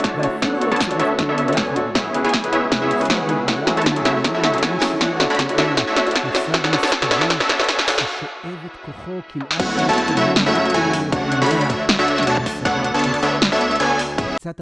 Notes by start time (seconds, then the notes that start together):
Already playing: D3 A3 C#4 E4 F#4 C#5
0.04 D2 A3 D4 F#4 C#5 A5, kick, snare, closed hi-hat
0.22 D3 D4 E4 F#4 C#5, closed hi-hat
0.42 D2 B3 D4 A4 C#5 F#5, kick, snare, closed hi-hat
0.60 D3 D4 F#4 A4 C#5, closed hi-hat
0.71 D2 B3 D4 A4 C#5 A5, closed hi-hat
0.76 closed hi-hat
0.81 kick, snare, closed hi-hat
0.89 D3 D4 F#4 A4 C#5, closed hi-hat
0.99 D2 B3 D4 A4 C#5 E5, closed hi-hat
1.18 D3 D4 F#4 A4 C#5, kick, snare, closed hi-hat
1.29 D2 B3 D4 A4 C#5 E5
1.38 closed hi-hat
1.47 D3 D4 F#4 A4 C#5, closed hi-hat
1.53 closed hi-hat
1.57 D2 B3 D4 A4 C#5 G#5, kick, snare, closed hi-hat
1.75 D3 D4 F#4 A4 C#5, closed hi-hat
1.95 C#2 C#3 G#3 B3 E4 G#4 C#5 E5, kick, snare, closed hi-hat
2.13 C#3 C#4 E4 G#4 B4, closed hi-hat
2.24 C#2 B3 E4 G#4 C#5 G#5, closed hi-hat
2.29 closed hi-hat
2.33 kick, snare, closed hi-hat
2.43 C#3 C#4 E4 G#4 B4, closed hi-hat
2.52 C#2 B3 E4 G#4 C#5 E5, closed hi-hat
2.71 C#3 C#4 E4 G#4 B4, kick, snare, closed hi-hat
2.82 C#2 B3 E4 G#4 C#5 E5
2.91 closed hi-hat
3.00 C#3 C#4 E4 G#4 B4, closed hi-hat
3.05 closed hi-hat
3.10 B3 E4 G#4 C#5 F#5, kick, snare, closed hi-hat
3.28 C#3 C#4 E4 G#4 B4, closed hi-hat
3.48 F#3 A3 C#4 E4 F#4 A4 C#5 F#5, kick, snare, closed hi-hat, riser
3.66 F#3 C#4 E4 G#4 A4, snare, closed hi-hat
3.77 F#1 A3 E4 F#4 C#5 A5, closed hi-hat
3.82 closed hi-hat
3.86 kick, snare, closed hi-hat
3.95 F#3 C#4 E4 G#4 A4, closed hi-hat
4.05 A3 E4 F#4 C#5 E5, snare, closed hi-hat
4.24 F#3 C#4 E4 G#4 A4, kick, snare, closed hi-hat
4.35 F#1 A3 E4 F#4 C#5 E5
4.44 snare, closed hi-hat
4.53 F#3 C#4 E4 G#4 A4, closed hi-hat
4.58 closed hi-hat
4.63 A3 E4 F#4 C#5 G#5, kick, snare, closed hi-hat
4.81 F#3 C#4 E4 G#4 A4, snare, open hi-hat
5.01 D2 D3 A3 D4 F#4 C#5 F#5, kick, snare, closed hi-hat
5.19 D3 D4 E4 F#4 C#5, snare, closed hi-hat
5.30 D2 A3 D4 F#4 C#5 B5, closed hi-hat
5.35 closed hi-hat
5.39 kick, snare, closed hi-hat
5.48 D3 D4 E4 F#4 C#5, closed hi-hat
5.58 D2 A3 D4 F#4 C#5 E5, snare, closed hi-hat
5.76 D3 D4 E4 F#4 C#5, kick, snare, closed hi-hat
5.87 D2 A3 D4 F#4 C#5 E5
5.96 snare, closed hi-hat
6.05 D3 D4 E4 F#4 C#5, closed hi-hat
6.11 closed hi-hat
6.16 A3 D4 F#4 C#5 A5, kick, snare, closed hi-hat
6.34 D3 D4 E4 F#4 C#5, snare, open hi-hat
6.54 D3 B3 D4 A4 C#5 F#5, kick, snare, closed hi-hat
6.64 snare
6.72 D3 D4 F#4 A4 C#5, snare, closed hi-hat
6.83 D2 B3 D4 A4 C#5 A5, snare, closed hi-hat
6.87 closed hi-hat
6.92 kick, snare, closed hi-hat
7.01 D3 D4 F#4 A4 C#5, snare, closed hi-hat
7.11 D2 B3 D4 A4 C#5 E5, snare, closed hi-hat
7.21 snare
7.29 D3 D4 F#4 A4 C#5, kick, snare, closed hi-hat
7.40 D2 B3 D4 A4 C#5 E5, snare
7.49 snare, closed hi-hat
7.59 D3 D4 F#4 A4 C#5, snare, closed hi-hat
7.64 closed hi-hat
7.69 B3 D4 A4 C#5 G#5, kick, snare, closed hi-hat
7.79 snare
7.87 D3 D4 F#4 A4 C#5, snare, open hi-hat
7.98 snare
8.07 C#3 G#3 B3 E4
9.41 high tom
9.51 snare
9.60 F#1 A3 E4 F#4 C#5 F#5, kick, closed hi-hat, crash, downlifter
9.79 closed hi-hat
9.89 F#1 A3 E4 F#4 C#5 A5, closed hi-hat
9.93 closed hi-hat
9.98 closed hi-hat
10.08 closed hi-hat
10.17 F#1 A3 E4 F#4 C#5 E5, closed hi-hat
10.36 snare, closed hi-hat
10.46 F#1 A3 E4 F#4 C#5 E5
10.55 closed hi-hat
10.65 closed hi-hat
10.70 closed hi-hat
10.74 F#1 A3 E4 F#4 C#5 G#5, closed hi-hat
10.93 open hi-hat
11.12 D2 A3 D4 F#4 C#5 F#5, kick, closed hi-hat
11.32 closed hi-hat
11.42 D2 A3 D4 F#4 C#5 B5, closed hi-hat
11.46 closed hi-hat
11.51 closed hi-hat
11.61 closed hi-hat
11.70 A3 D4 F#4 C#5 E5, kick, closed hi-hat
11.89 snare, closed hi-hat
11.99 D2 A3 D4 F#4 C#5 E5
12.08 closed hi-hat
12.18 snare, closed hi-hat
12.23 closed hi-hat
12.27 D2 A3 D4 F#4 C#5 A5, closed hi-hat
12.37 kick
12.46 kick, open hi-hat
12.65 D2 B3 D4 A4 C#5 F#5, kick, closed hi-hat
12.84 closed hi-hat
12.94 D2 B3 D4 A4 C#5 A5, closed hi-hat
12.99 closed hi-hat
13.04 closed hi-hat
13.14 closed hi-hat
13.23 D2 B3 D4 A4 C#5 E5, closed hi-hat
13.42 snare, closed hi-hat
13.52 D2 B3 D4 A4 C#5 E5
13.61 closed hi-hat
13.71 closed hi-hat
13.76 closed hi-hat
13.80 D2 B3 D4 A4 C#5 G#5, closed hi-hat
13.99 open hi-hat
14.18 C#2 B3 E4 G#4 C#5 E5, kick, closed hi-hat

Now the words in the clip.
ואפילו לא צירוף כולם יחד בלבד. אלא מושג נעלה ומרומם עד אין שיעור על כל אלה, מושג מסתורי ששואב את כוחו כמעט מתהומה וממרומיה של ההשגה הקוסמית. וקצת